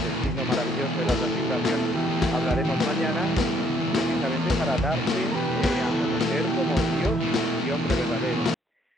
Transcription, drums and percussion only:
0.24 kick medium
0.52 snare loud
0.52 open hi-hat medium
1.09 kick loud
1.09 snare loud
1.09 crash loud
1.65 snare loud
1.65 open hi-hat medium
2.22 kick loud
2.22 snare loud
2.22 open hi-hat medium
2.51 kick medium
2.80 snare loud
2.80 open hi-hat medium
3.37 kick loud
3.37 snare loud
3.37 open hi-hat medium
3.94 snare loud
3.94 open hi-hat medium
4.50 kick loud
4.50 snare loud
4.50 open hi-hat medium
4.78 kick medium
5.07 snare loud
5.07 open hi-hat medium
5.64 kick loud
5.64 snare loud
5.64 crash loud
6.20 snare loud
6.20 open hi-hat medium
6.77 kick loud
6.77 snare loud
6.77 open hi-hat medium
7.05 kick medium
7.33 snare loud
7.33 open hi-hat medium
7.90 kick loud
7.90 snare loud
7.90 open hi-hat medium
8.45 snare loud
8.45 open hi-hat medium

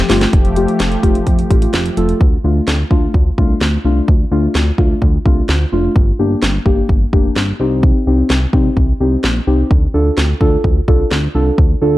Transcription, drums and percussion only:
0.10 snare loud
0.10 open hi-hat medium
0.21 snare medium
0.21 closed hi-hat medium
0.33 kick loud
0.33 closed hi-hat medium
0.45 closed hi-hat soft
0.56 closed hi-hat medium
0.68 closed hi-hat medium
0.80 snare loud
0.80 closed hi-hat medium
0.92 closed hi-hat medium
1.03 kick medium
1.03 closed hi-hat medium
1.15 closed hi-hat medium
1.27 kick medium
1.27 closed hi-hat medium
1.39 closed hi-hat soft
1.51 kick medium
1.51 closed hi-hat medium
1.62 closed hi-hat medium
1.74 snare loud
1.74 closed hi-hat medium
1.86 closed hi-hat medium
1.97 closed hi-hat medium
2.09 closed hi-hat medium
2.21 kick loud
2.68 snare loud
2.91 kick medium
3.14 kick medium
3.38 kick medium
3.61 snare loud
4.08 kick loud
4.55 snare loud
4.78 kick medium
5.02 kick medium
5.26 kick medium
5.49 snare loud
5.96 kick loud
6.43 snare loud
6.66 kick medium
6.89 kick medium
7.13 kick medium
7.36 snare loud
7.83 kick loud
8.30 snare loud
8.53 kick medium
8.77 kick medium
9.24 snare loud
9.71 kick loud
10.18 snare loud
10.41 kick medium
10.64 kick medium
10.88 kick medium
11.11 snare loud
11.58 kick loud

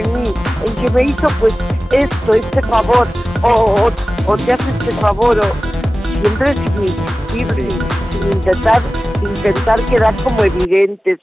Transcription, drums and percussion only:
0.04 kick loud
0.04 closed hi-hat medium
0.15 closed hi-hat soft
0.15 high woodblock soft
0.25 open hi-hat loud
0.36 closed hi-hat medium
0.46 kick loud
0.46 clap loud
0.46 closed hi-hat medium
0.46 high woodblock medium
0.56 closed hi-hat soft
0.67 clap soft
0.67 open hi-hat medium
0.77 closed hi-hat medium
0.87 kick loud
0.87 closed hi-hat medium
0.87 high woodblock soft
0.98 closed hi-hat soft
1.08 open hi-hat loud
1.18 closed hi-hat medium
1.18 high woodblock medium
1.29 kick loud
1.29 clap loud
1.29 closed hi-hat medium
1.39 closed hi-hat soft
1.49 open hi-hat medium
1.60 closed hi-hat soft
1.60 high woodblock soft
1.70 kick loud
1.70 closed hi-hat medium
1.80 closed hi-hat soft
1.91 open hi-hat loud
1.91 high woodblock medium
2.01 closed hi-hat medium
2.11 kick loud
2.11 clap loud
2.11 closed hi-hat medium
2.22 closed hi-hat soft
2.32 open hi-hat medium
2.32 high woodblock soft
2.42 closed hi-hat medium
2.53 kick loud
2.53 closed hi-hat medium
2.63 closed hi-hat soft
2.63 high woodblock medium
2.73 open hi-hat loud
2.84 closed hi-hat medium
2.94 kick loud
2.94 clap loud
2.94 closed hi-hat medium
3.05 closed hi-hat soft
3.05 high woodblock soft
3.15 open hi-hat medium
3.25 closed hi-hat medium
3.36 kick loud
3.36 closed hi-hat medium
3.36 high woodblock medium
3.46 closed hi-hat soft
3.56 open hi-hat loud
3.67 closed hi-hat medium
3.77 kick loud
3.77 clap loud
3.77 closed hi-hat medium
3.77 high woodblock soft
3.87 closed hi-hat soft
3.98 clap soft
3.98 open hi-hat medium
4.08 closed hi-hat medium
4.08 high woodblock medium
4.18 kick loud
4.18 snare medium
4.18 closed hi-hat medium
4.29 closed hi-hat soft
4.29 high tom medium
4.39 snare medium
4.39 open hi-hat loud
4.49 snare medium
4.49 closed hi-hat medium
4.49 high woodblock soft
4.60 kick loud
4.60 snare medium
4.60 clap loud
4.60 closed hi-hat medium
4.70 closed hi-hat soft
4.70 mid tom medium
4.80 snare loud
4.80 open hi-hat medium
4.80 high woodblock medium
4.91 snare medium
4.91 closed hi-hat medium
5.01 kick loud
5.01 closed hi-hat medium
5.11 closed hi-hat soft
5.22 open hi-hat loud
5.32 closed hi-hat medium
5.32 high woodblock soft
5.42 kick loud
5.42 clap loud
5.42 closed hi-hat medium
5.53 closed hi-hat soft
5.63 open hi-hat medium
5.63 high woodblock medium
5.73 closed hi-hat medium
5.84 kick loud
5.84 closed hi-hat medium
5.94 closed hi-hat soft
6.05 open hi-hat loud
6.05 high woodblock soft
6.15 closed hi-hat medium
6.25 kick loud
6.25 clap loud
6.25 closed hi-hat medium
6.36 closed hi-hat soft
6.36 high woodblock medium
6.46 open hi-hat medium
6.56 closed hi-hat medium
6.67 kick loud
6.67 closed hi-hat medium
6.77 closed hi-hat soft
6.77 high woodblock soft
6.87 open hi-hat loud
6.98 closed hi-hat medium
7.08 kick loud
7.08 clap loud
7.08 closed hi-hat medium
7.08 high woodblock medium
7.18 closed hi-hat soft
7.29 clap soft
7.29 open hi-hat loud
7.39 closed hi-hat medium
7.49 kick loud
7.49 closed hi-hat medium
7.49 high woodblock soft
7.60 closed hi-hat soft
7.70 open hi-hat loud
7.80 closed hi-hat medium
7.80 high woodblock medium
7.91 kick loud
7.91 clap loud
7.91 closed hi-hat medium
8.01 closed hi-hat soft
8.11 open hi-hat loud
8.22 closed hi-hat medium
8.22 high woodblock soft
8.32 kick loud
8.32 closed hi-hat soft
8.42 closed hi-hat soft
8.53 open hi-hat loud
8.53 high woodblock medium
8.63 closed hi-hat soft
8.73 kick loud
8.73 clap loud
8.73 closed hi-hat soft
8.84 closed hi-hat soft
8.94 open hi-hat loud
8.94 high woodblock soft
9.05 closed hi-hat soft
9.15 kick loud
9.15 closed hi-hat medium
9.25 closed hi-hat soft
9.25 high woodblock medium
9.36 open hi-hat loud
9.46 closed hi-hat medium
9.56 kick loud
9.56 clap loud
9.56 closed hi-hat medium
9.67 closed hi-hat soft
9.67 high woodblock soft
9.77 open hi-hat loud
9.87 closed hi-hat soft
9.98 kick loud
9.98 closed hi-hat soft
9.98 high woodblock medium
10.08 closed hi-hat soft
10.18 open hi-hat loud
10.29 closed hi-hat medium
10.39 kick loud
10.39 clap loud
10.39 closed hi-hat medium
10.39 high woodblock soft
10.49 closed hi-hat soft
10.60 clap soft
10.60 open hi-hat loud

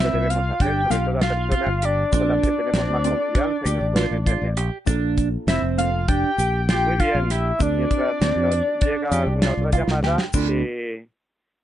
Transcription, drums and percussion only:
0.00 shaker soft
0.30 closed hi-hat medium
0.30 shaker soft
0.60 kick medium
0.60 closed hi-hat medium
0.91 snare soft
0.91 closed hi-hat medium
0.91 shaker soft
1.22 snare loud
1.22 closed hi-hat medium
1.51 kick medium
1.51 closed hi-hat medium
1.82 closed hi-hat medium
2.13 kick loud
2.13 closed hi-hat medium
2.13 shaker medium
2.43 kick medium
2.43 closed hi-hat medium
2.43 shaker soft
2.74 snare loud
2.74 closed hi-hat medium
2.74 shaker soft
3.04 closed hi-hat medium
3.04 shaker soft
3.35 kick medium
3.35 closed hi-hat medium
3.66 closed hi-hat medium
3.66 shaker soft
3.96 snare loud
3.96 closed hi-hat medium
4.26 kick medium
4.26 closed hi-hat medium
4.57 closed hi-hat medium
4.87 kick loud
4.87 closed hi-hat medium
4.87 shaker medium
5.18 kick medium
5.18 closed hi-hat medium
5.18 shaker soft
5.48 snare loud
5.48 closed hi-hat medium
5.48 shaker soft
5.78 closed hi-hat medium
5.78 shaker soft
6.08 kick loud
6.08 closed hi-hat medium
6.39 closed hi-hat soft
6.39 shaker soft
6.69 snare loud
6.69 closed hi-hat medium
7.00 kick medium
7.00 closed hi-hat medium
7.30 snare soft
7.30 closed hi-hat medium
7.60 kick loud
7.60 closed hi-hat medium
7.60 shaker soft
7.91 kick medium
7.91 closed hi-hat medium
8.22 snare loud
8.22 closed hi-hat medium
8.22 shaker soft
8.52 closed hi-hat medium
8.81 kick loud
8.81 closed hi-hat medium
9.12 closed hi-hat medium
9.12 shaker soft
9.42 snare loud
9.42 closed hi-hat medium
9.72 kick medium
9.72 closed hi-hat medium
9.72 shaker soft
9.88 snare medium
10.03 snare medium
10.18 snare medium
10.33 kick loud
10.33 crash loud
10.33 shaker medium

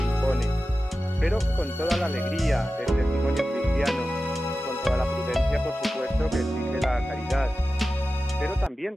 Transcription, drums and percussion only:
0.42 closed hi-hat medium
0.68 kick medium
0.91 closed hi-hat medium
1.17 kick loud
1.40 kick medium
1.40 closed hi-hat medium
1.90 snare loud
1.90 closed hi-hat medium
2.39 kick loud
2.39 open hi-hat medium
2.88 kick loud
2.88 closed hi-hat medium
3.37 closed hi-hat medium
3.64 kick loud
3.86 snare loud
3.86 closed hi-hat medium
4.36 closed hi-hat medium
4.85 kick medium
4.85 closed hi-hat medium
5.34 kick medium
5.34 closed hi-hat medium
5.83 snare loud
5.83 closed hi-hat medium
6.10 kick medium
6.32 open hi-hat medium
6.82 kick loud
6.82 closed hi-hat medium
7.30 kick loud
7.30 closed hi-hat medium
7.79 snare loud
7.79 closed hi-hat medium
8.29 closed hi-hat medium
8.55 kick medium

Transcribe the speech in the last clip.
impone, pero con toda la alegría del testimonio cristiano, con toda la prudencia, por supuesto, que exige la caridad, pero también